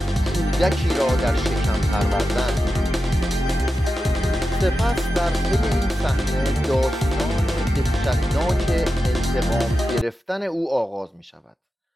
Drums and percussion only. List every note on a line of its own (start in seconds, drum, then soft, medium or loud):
0.08 snare soft
0.16 kick medium
0.16 open hi-hat medium
0.26 snare medium
0.35 open hi-hat medium
0.53 snare soft
0.53 open hi-hat medium
0.63 closed hi-hat soft
0.72 snare loud
0.72 open hi-hat medium
0.82 kick medium
0.90 snare medium
0.90 open hi-hat medium
0.95 snare medium
0.95 open hi-hat medium
1.00 snare loud
1.00 open hi-hat medium
1.09 kick loud
1.09 open hi-hat medium
1.19 snare medium
1.27 kick loud
1.27 open hi-hat medium
1.37 snare medium
1.46 snare loud
1.46 open hi-hat medium
1.56 snare soft
1.64 kick medium
1.64 open hi-hat medium
1.74 snare soft
1.83 kick medium
1.83 open hi-hat medium
1.93 closed hi-hat soft
2.01 kick medium
2.01 open hi-hat medium
2.11 closed hi-hat soft
2.20 snare loud
2.20 open hi-hat medium
2.30 snare loud
2.30 open hi-hat medium
2.38 snare loud
2.38 open hi-hat medium
2.49 snare loud
2.49 open hi-hat medium
2.57 kick loud
2.57 open hi-hat medium
2.67 snare medium
2.75 kick medium
2.75 open hi-hat medium
2.86 closed hi-hat soft
2.94 snare loud
2.94 open hi-hat medium
3.04 snare soft
3.12 kick loud
3.12 open hi-hat medium
3.22 snare medium
3.31 open hi-hat medium
3.49 snare soft
3.49 open hi-hat medium
3.60 closed hi-hat soft
3.68 snare loud
3.68 open hi-hat medium
3.78 kick loud
3.86 open hi-hat medium
3.97 snare soft
4.05 kick loud
4.05 open hi-hat medium
4.15 snare medium
4.23 kick medium
4.23 open hi-hat medium
4.34 snare medium
4.42 snare loud
4.42 open hi-hat medium
4.52 snare soft
4.61 kick loud
4.61 open hi-hat medium
4.79 kick loud
4.79 open hi-hat medium
4.89 closed hi-hat soft
4.98 snare loud
4.98 open hi-hat medium
5.16 snare loud
5.16 open hi-hat medium
5.26 snare medium
5.35 snare medium
5.35 open hi-hat medium
5.45 snare soft
5.53 kick loud
5.53 open hi-hat medium
5.63 snare medium
5.72 kick loud
5.72 open hi-hat medium
5.82 closed hi-hat soft
5.90 snare loud
5.90 open hi-hat medium
6.00 snare soft
6.09 kick medium
6.09 open hi-hat medium
6.19 snare medium
6.27 open hi-hat medium
6.46 snare soft
6.46 open hi-hat medium
6.56 closed hi-hat soft
6.64 snare loud
6.64 open hi-hat medium
6.74 kick loud
6.83 open hi-hat medium
6.93 snare soft
7.01 kick loud
7.01 open hi-hat medium
7.11 snare medium
7.20 snare loud
7.20 open hi-hat medium
7.30 snare soft
7.38 kick medium
7.38 open hi-hat medium
7.48 snare loud
7.48 open hi-hat medium
7.57 snare soft
7.67 kick medium
7.67 open hi-hat medium
7.75 kick medium
7.75 open hi-hat medium
7.86 kick loud
7.86 open hi-hat medium
7.94 snare soft
8.04 kick medium
8.04 open hi-hat medium
8.12 kick loud
8.12 open hi-hat medium
8.23 snare soft
8.31 kick medium
8.31 open hi-hat medium
8.41 snare soft
8.49 kick loud
8.49 open hi-hat medium
8.60 snare soft
8.68 kick medium
8.68 open hi-hat medium
8.78 closed hi-hat soft
8.86 snare loud
8.86 open hi-hat medium
8.97 snare soft
9.05 kick loud
9.05 open hi-hat medium
9.15 snare medium
9.23 open hi-hat medium
9.42 snare soft
9.42 open hi-hat medium
9.52 closed hi-hat soft
9.61 snare loud
9.61 open hi-hat medium
9.71 kick loud
9.79 open hi-hat medium
9.89 snare soft
9.98 kick loud
9.98 open hi-hat medium